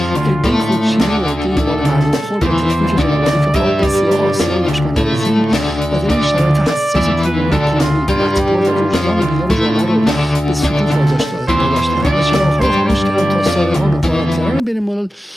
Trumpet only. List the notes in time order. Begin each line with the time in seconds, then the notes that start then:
Already playing: F4
1.59 A4
2.42 C5
2.98 D5
3.55 E5
3.83 D5
6.11 D5
6.68 D5
7.25 B4
7.53 A4
7.80 F4
8.10 F4
8.39 G4
8.67 F4
10.64 A4
11.47 C5
12.03 D5
12.59 C5
12.87 D5